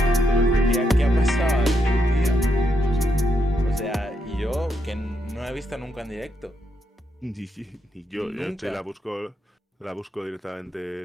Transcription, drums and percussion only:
0.15 shaker
0.74 shaker
0.91 kick, shaker
1.49 shaker
1.66 snare, shaker
2.25 shaker
2.42 shaker
3.01 shaker
3.18 shaker
3.77 shaker
3.94 kick, shaker
4.53 shaker
4.70 snare, shaker
5.29 shaker
5.46 shaker
6.05 shaker
6.22 shaker
6.81 shaker
6.98 kick, shaker
7.57 shaker
7.74 snare, shaker
8.33 shaker

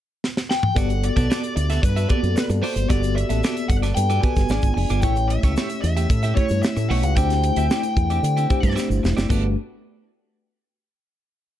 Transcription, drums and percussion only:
0.24 snare
0.37 snare
0.51 snare
0.63 mid tom
0.76 kick, closed hi-hat, shaker
0.90 closed hi-hat, shaker
1.03 closed hi-hat
1.17 kick, closed hi-hat, shaker
1.31 snare, shaker
1.44 closed hi-hat, shaker
1.57 closed hi-hat, shaker
1.70 snare, closed hi-hat, shaker
1.83 kick, closed hi-hat, shaker
1.97 closed hi-hat, shaker
2.10 kick, closed hi-hat
2.24 closed hi-hat, shaker
2.37 snare, shaker
2.49 closed hi-hat, shaker
2.63 open hi-hat
2.76 closed hi-hat, shaker
2.90 kick, closed hi-hat, shaker
3.03 closed hi-hat, shaker
3.18 closed hi-hat
3.30 closed hi-hat, shaker
3.43 snare, shaker
3.57 closed hi-hat, shaker
3.70 kick, closed hi-hat, shaker
3.83 snare, closed hi-hat, shaker
3.97 closed hi-hat, shaker
4.10 closed hi-hat, shaker
4.23 kick, closed hi-hat
4.36 kick, snare, closed hi-hat, shaker
4.49 snare, shaker
4.62 kick, closed hi-hat, shaker
4.78 open hi-hat
4.89 closed hi-hat, shaker
5.02 kick, closed hi-hat, shaker
5.16 closed hi-hat, shaker
5.30 closed hi-hat
5.43 kick, closed hi-hat, shaker
5.56 snare, shaker
5.70 closed hi-hat, shaker
5.83 closed hi-hat, shaker
5.97 closed hi-hat, shaker
6.10 kick, closed hi-hat, shaker
6.23 closed hi-hat, shaker
6.37 kick, closed hi-hat
6.49 closed hi-hat, shaker
6.63 snare, shaker
6.77 closed hi-hat, shaker
6.91 open hi-hat
7.03 closed hi-hat, shaker
7.16 kick, closed hi-hat, shaker
7.30 snare, closed hi-hat, shaker
7.43 closed hi-hat, shaker
7.56 closed hi-hat, shaker
7.71 snare, shaker
7.83 closed hi-hat, shaker
7.97 kick, closed hi-hat
8.10 closed hi-hat, shaker
8.24 closed hi-hat, shaker
8.37 closed hi-hat, shaker
8.50 kick, closed hi-hat, shaker
8.63 kick, closed hi-hat, shaker
8.77 snare, shaker
8.91 shaker
9.04 snare, shaker
9.17 snare, shaker
9.30 kick, crash, shaker

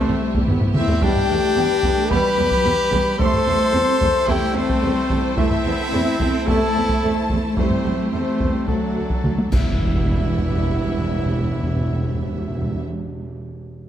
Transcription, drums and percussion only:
0.35 taiko
0.48 taiko low-mid
0.61 taiko low-mid
0.74 taiko mid
0.88 taiko low
1.02 taiko
1.16 taiko low-mid
1.83 taiko
2.11 taiko
2.51 taiko
2.93 taiko
3.20 taiko
3.34 taiko low-mid
4.01 taiko
4.28 taiko
4.70 taiko
5.10 taiko
5.37 taiko
5.50 taiko low-mid
6.20 taiko
6.48 taiko
6.89 taiko
7.30 taiko
7.57 taiko
7.70 taiko low-mid
8.40 taiko
8.68 taiko
9.10 taiko
9.24 taiko mid
9.38 taiko high
9.52 concert bass drum, taiko, crash

